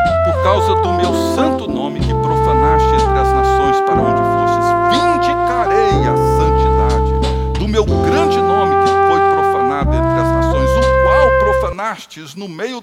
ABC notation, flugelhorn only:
X:1
M:4/4
L:1/16
Q:"Swing" 1/4=61
K:F
V:1 name="Flugelhorn"
e c A F E C z2 A4 G4 | F6 G2 A6 z2 | G8 E2 c6 |]